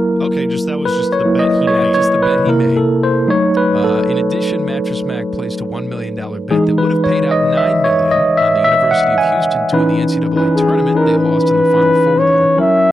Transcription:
0.00 0.80 F#3 soft
0.00 0.80 A#3 soft
0.00 0.81 E4 medium
0.00 0.40 A#4 medium
0.85 1.10 B4 medium
1.12 1.39 C#5 medium
1.25 1.61 F#3 soft
1.25 1.62 A#3 soft
1.25 1.62 E4 medium
1.39 1.66 D#5 medium
1.67 1.79 C#5 loud
1.94 2.21 C#5 medium
2.22 2.48 B4 medium
2.46 3.01 C3 medium
2.46 3.01 A#3 soft
2.46 3.02 E4 medium
2.46 2.75 A#4 medium
2.77 2.88 A4 medium
3.03 3.29 C5 medium
3.27 3.82 F#3 medium
3.27 3.82 A3 medium
3.27 3.82 D#4 medium
3.27 3.56 C#5 loud
3.57 3.68 B4 medium
3.84 5.81 A4 medium
6.51 7.06 E3 medium
6.51 7.06 G#3 soft
6.51 7.06 D#4 medium
6.51 6.63 G#4 medium
6.78 7.05 B4 medium
7.04 7.32 C#5 medium
7.31 7.59 D#5 medium
7.57 7.83 E5 medium
7.84 8.12 C#5 medium
8.11 8.40 D#5 medium
8.37 8.63 E5 medium
8.64 8.77 E5 loud
8.91 9.20 F#5 loud
9.18 9.69 G#5 medium
9.73 10.30 E3 medium
9.73 10.30 C#4 medium
9.73 10.30 D#4 medium
9.73 10.31 B4 medium
10.36 10.90 E3 medium
10.36 10.91 C#4 medium
10.36 10.91 D#4 medium
10.36 10.91 B4 medium
10.56 10.99 G#4 medium
10.95 11.70 E3 medium
10.95 11.70 C#4 medium
10.95 11.71 D#4 medium
10.95 11.18 A#4 medium
10.95 11.71 B4 medium
11.19 12.20 B4 loud
11.76 12.57 E3 medium
11.76 12.57 C#4 medium
11.76 12.58 D#4 medium
11.76 12.58 B4 medium
12.19 12.58 C#5 loud
12.57 12.91 F#3 medium
12.57 12.91 C#4 medium
12.57 12.91 E4 medium
12.57 12.91 A#4 medium
12.57 12.91 E5 loud

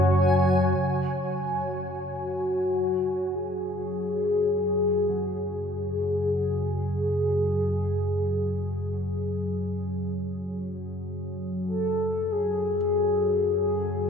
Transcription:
0.00 0.76 F#2 medium
0.00 0.77 C#3 medium
0.00 0.77 F#3 medium
0.00 14.09 F#4 medium
0.00 14.09 C#5 medium
0.00 0.82 G#5 medium
0.78 14.09 F#2 medium
0.78 14.09 C#3 medium
0.78 14.09 F#3 medium
2.07 3.36 F#4 loud
3.35 5.89 G#4 loud
5.09 12.75 F#3 soft
5.90 9.69 G#4 loud
11.67 12.33 A4 loud
12.31 13.57 G#4 loud
13.58 14.09 G#4 loud

